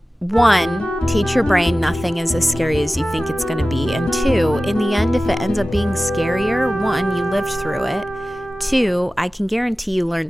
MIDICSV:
0, 0, Header, 1, 4, 480
1, 0, Start_track
1, 0, Key_signature, 1, "minor"
1, 0, Tempo, 432900
1, 402, Time_signature, 6, 3, 24, 8
1, 3755, Tempo, 453515
1, 5195, Tempo, 505051
1, 8075, Tempo, 518583
1, 10265, End_track
2, 0, Start_track
2, 0, Title_t, "Duduk"
2, 0, Program_c, 0, 69
2, 372, Note_on_c, 0, 69, 101
2, 630, Note_off_c, 0, 69, 0
2, 643, Note_on_c, 0, 67, 73
2, 871, Note_off_c, 0, 67, 0
2, 887, Note_on_c, 0, 66, 83
2, 1096, Note_off_c, 0, 66, 0
2, 1103, Note_on_c, 0, 64, 76
2, 1349, Note_off_c, 0, 64, 0
2, 1355, Note_on_c, 0, 67, 66
2, 1567, Note_off_c, 0, 67, 0
2, 1574, Note_on_c, 0, 62, 70
2, 1799, Note_off_c, 0, 62, 0
2, 1805, Note_on_c, 0, 64, 79
2, 1899, Note_off_c, 0, 64, 0
2, 1906, Note_on_c, 0, 64, 50
2, 1985, Note_off_c, 0, 64, 0
2, 1992, Note_on_c, 0, 64, 49
2, 2070, Note_off_c, 0, 64, 0
2, 2077, Note_on_c, 0, 64, 40
2, 2162, Note_off_c, 0, 64, 0
2, 2174, Note_on_c, 0, 64, 37
2, 2243, Note_off_c, 0, 64, 0
2, 2250, Note_on_c, 0, 64, 35
2, 2297, Note_off_c, 0, 64, 0
2, 2304, Note_on_c, 0, 64, 47
2, 2380, Note_off_c, 0, 64, 0
2, 2386, Note_on_c, 0, 64, 39
2, 2472, Note_off_c, 0, 64, 0
2, 2500, Note_on_c, 0, 64, 41
2, 2541, Note_off_c, 0, 64, 0
2, 2548, Note_on_c, 0, 64, 44
2, 2639, Note_off_c, 0, 64, 0
2, 2646, Note_on_c, 0, 64, 53
2, 2715, Note_off_c, 0, 64, 0
2, 2721, Note_on_c, 0, 64, 52
2, 2791, Note_off_c, 0, 64, 0
2, 2797, Note_on_c, 0, 64, 41
2, 2863, Note_off_c, 0, 64, 0
2, 2870, Note_on_c, 0, 64, 43
2, 2959, Note_off_c, 0, 64, 0
2, 3299, Note_on_c, 0, 69, 88
2, 3559, Note_on_c, 0, 67, 71
2, 3576, Note_off_c, 0, 69, 0
2, 3766, Note_off_c, 0, 67, 0
2, 3772, Note_on_c, 0, 66, 71
2, 4024, Note_on_c, 0, 64, 65
2, 4040, Note_off_c, 0, 66, 0
2, 4248, Note_off_c, 0, 64, 0
2, 4254, Note_on_c, 0, 67, 68
2, 4461, Note_off_c, 0, 67, 0
2, 4488, Note_on_c, 0, 66, 84
2, 4712, Note_on_c, 0, 64, 75
2, 4727, Note_off_c, 0, 66, 0
2, 4976, Note_on_c, 0, 67, 61
2, 4992, Note_off_c, 0, 64, 0
2, 5183, Note_off_c, 0, 67, 0
2, 5190, Note_on_c, 0, 66, 65
2, 5402, Note_off_c, 0, 66, 0
2, 5422, Note_on_c, 0, 64, 71
2, 5925, Note_off_c, 0, 64, 0
2, 6139, Note_on_c, 0, 67, 80
2, 9382, Note_off_c, 0, 67, 0
2, 10265, End_track
3, 0, Start_track
3, 0, Title_t, "Nylon-string guitar"
3, 0, Program_c, 1, 24
3, 404, Note_on_c, 1, 52, 53
3, 677, Note_on_c, 1, 66, 29
3, 680, Note_on_c, 1, 64, 38
3, 684, Note_on_c, 1, 67, 42
3, 868, Note_off_c, 1, 64, 0
3, 869, Note_off_c, 1, 66, 0
3, 879, Note_off_c, 1, 67, 0
3, 882, Note_on_c, 1, 64, 34
3, 882, Note_on_c, 1, 66, 28
3, 884, Note_off_c, 1, 52, 0
3, 892, Note_on_c, 1, 67, 39
3, 1119, Note_on_c, 1, 47, 50
3, 1280, Note_off_c, 1, 64, 0
3, 1281, Note_off_c, 1, 66, 0
3, 1287, Note_off_c, 1, 67, 0
3, 1374, Note_on_c, 1, 64, 35
3, 1381, Note_on_c, 1, 66, 30
3, 1389, Note_on_c, 1, 67, 41
3, 1598, Note_off_c, 1, 47, 0
3, 1603, Note_off_c, 1, 64, 0
3, 1604, Note_off_c, 1, 66, 0
3, 1614, Note_off_c, 1, 67, 0
3, 1617, Note_on_c, 1, 66, 45
3, 1618, Note_on_c, 1, 64, 47
3, 1627, Note_on_c, 1, 67, 49
3, 1830, Note_on_c, 1, 47, 53
3, 2004, Note_off_c, 1, 64, 0
3, 2005, Note_off_c, 1, 66, 0
3, 2010, Note_off_c, 1, 67, 0
3, 2100, Note_on_c, 1, 66, 36
3, 2106, Note_on_c, 1, 64, 33
3, 2109, Note_on_c, 1, 67, 46
3, 2298, Note_off_c, 1, 66, 0
3, 2300, Note_off_c, 1, 64, 0
3, 2302, Note_off_c, 1, 67, 0
3, 2308, Note_off_c, 1, 47, 0
3, 2309, Note_on_c, 1, 66, 33
3, 2319, Note_on_c, 1, 67, 40
3, 2321, Note_on_c, 1, 64, 38
3, 2541, Note_on_c, 1, 47, 49
3, 2708, Note_off_c, 1, 66, 0
3, 2709, Note_off_c, 1, 64, 0
3, 2710, Note_off_c, 1, 67, 0
3, 2812, Note_on_c, 1, 64, 44
3, 2817, Note_on_c, 1, 66, 33
3, 2819, Note_on_c, 1, 67, 47
3, 3021, Note_off_c, 1, 47, 0
3, 3035, Note_off_c, 1, 67, 0
3, 3038, Note_off_c, 1, 64, 0
3, 3041, Note_off_c, 1, 66, 0
3, 3047, Note_on_c, 1, 67, 55
3, 3054, Note_on_c, 1, 64, 52
3, 3054, Note_on_c, 1, 66, 45
3, 3231, Note_off_c, 1, 67, 0
3, 3233, Note_off_c, 1, 64, 0
3, 3235, Note_off_c, 1, 66, 0
3, 3253, Note_on_c, 1, 52, 43
3, 3524, Note_on_c, 1, 59, 37
3, 3529, Note_on_c, 1, 64, 38
3, 3532, Note_on_c, 1, 67, 50
3, 3737, Note_off_c, 1, 59, 0
3, 3738, Note_off_c, 1, 52, 0
3, 3750, Note_on_c, 1, 59, 47
3, 3753, Note_off_c, 1, 64, 0
3, 3755, Note_off_c, 1, 67, 0
3, 3767, Note_on_c, 1, 67, 49
3, 3769, Note_on_c, 1, 64, 34
3, 3984, Note_on_c, 1, 47, 58
3, 4137, Note_off_c, 1, 59, 0
3, 4147, Note_off_c, 1, 64, 0
3, 4147, Note_off_c, 1, 67, 0
3, 4240, Note_on_c, 1, 59, 35
3, 4243, Note_on_c, 1, 64, 39
3, 4248, Note_on_c, 1, 67, 50
3, 4453, Note_off_c, 1, 47, 0
3, 4462, Note_off_c, 1, 59, 0
3, 4465, Note_off_c, 1, 64, 0
3, 4474, Note_on_c, 1, 59, 49
3, 4476, Note_off_c, 1, 67, 0
3, 4480, Note_on_c, 1, 64, 47
3, 4488, Note_on_c, 1, 67, 56
3, 4708, Note_on_c, 1, 47, 51
3, 4868, Note_off_c, 1, 59, 0
3, 4869, Note_off_c, 1, 64, 0
3, 4876, Note_off_c, 1, 67, 0
3, 4972, Note_on_c, 1, 59, 36
3, 4977, Note_on_c, 1, 64, 39
3, 4981, Note_on_c, 1, 67, 42
3, 5190, Note_off_c, 1, 59, 0
3, 5193, Note_off_c, 1, 47, 0
3, 5195, Note_off_c, 1, 67, 0
3, 5199, Note_off_c, 1, 64, 0
3, 5202, Note_on_c, 1, 59, 35
3, 5207, Note_on_c, 1, 67, 42
3, 5211, Note_on_c, 1, 64, 32
3, 5414, Note_on_c, 1, 47, 54
3, 5581, Note_off_c, 1, 59, 0
3, 5584, Note_off_c, 1, 67, 0
3, 5586, Note_off_c, 1, 64, 0
3, 5669, Note_on_c, 1, 59, 34
3, 5671, Note_on_c, 1, 64, 34
3, 5681, Note_on_c, 1, 67, 44
3, 5882, Note_off_c, 1, 64, 0
3, 5884, Note_off_c, 1, 59, 0
3, 5886, Note_off_c, 1, 47, 0
3, 5891, Note_off_c, 1, 67, 0
3, 5895, Note_on_c, 1, 59, 43
3, 5895, Note_on_c, 1, 64, 35
3, 5902, Note_on_c, 1, 67, 50
3, 5910, Note_on_c, 1, 40, 40
3, 5992, Note_on_c, 1, 47, 35
3, 6081, Note_off_c, 1, 59, 0
3, 6084, Note_on_c, 1, 52, 35
3, 6085, Note_off_c, 1, 64, 0
3, 6090, Note_off_c, 1, 67, 0
3, 6178, Note_on_c, 1, 55, 40
3, 6266, Note_on_c, 1, 59, 39
3, 6353, Note_on_c, 1, 64, 40
3, 9158, Note_off_c, 1, 40, 0
3, 9238, Note_off_c, 1, 47, 0
3, 9328, Note_off_c, 1, 52, 0
3, 9420, Note_off_c, 1, 55, 0
3, 9506, Note_off_c, 1, 59, 0
3, 9590, Note_off_c, 1, 64, 0
3, 10265, End_track
4, 0, Start_track
4, 0, Title_t, "Upright bass"
4, 0, Program_c, 2, 32
4, 405, Note_on_c, 2, 40, 64
4, 878, Note_off_c, 2, 40, 0
4, 1125, Note_on_c, 2, 40, 70
4, 1444, Note_off_c, 2, 40, 0
4, 1612, Note_on_c, 2, 40, 61
4, 1763, Note_off_c, 2, 40, 0
4, 1844, Note_on_c, 2, 40, 70
4, 2309, Note_off_c, 2, 40, 0
4, 2543, Note_on_c, 2, 40, 78
4, 2864, Note_off_c, 2, 40, 0
4, 3026, Note_on_c, 2, 40, 61
4, 3181, Note_off_c, 2, 40, 0
4, 3258, Note_on_c, 2, 40, 62
4, 3735, Note_off_c, 2, 40, 0
4, 3972, Note_on_c, 2, 40, 78
4, 4290, Note_off_c, 2, 40, 0
4, 4464, Note_on_c, 2, 40, 61
4, 4616, Note_off_c, 2, 40, 0
4, 4689, Note_on_c, 2, 40, 72
4, 5181, Note_off_c, 2, 40, 0
4, 5408, Note_on_c, 2, 40, 79
4, 5726, Note_off_c, 2, 40, 0
4, 5907, Note_on_c, 2, 40, 64
4, 6058, Note_off_c, 2, 40, 0
4, 6136, Note_on_c, 2, 40, 66
4, 9379, Note_off_c, 2, 40, 0
4, 10265, End_track
0, 0, End_of_file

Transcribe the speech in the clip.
one, teach your brain nothing is as scary as you think it's going to be. And two, in the end, if it ends up being scarier, one, you lived through it. Two, I can guarantee you learned